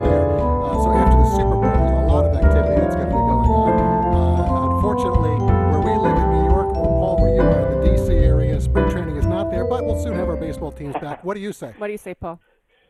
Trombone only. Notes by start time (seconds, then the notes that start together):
0.07 D3
0.41 B3
0.75 A3
1.30 G3
1.65 G3
1.76 E3
2.10 D3
2.33 E3
2.67 D3
2.77 F3
3.12 A#3
3.47 A3
4.02 F3
4.37 F3
4.48 C4
4.82 B3
5.38 G3
5.73 G3
5.84 A3
6.19 G3
6.74 E3
7.08 E3
7.19 B2
7.40 D3
7.53 C3
9.21 E4
9.53 A#3
9.57 B3
9.79 D4
10.14 C4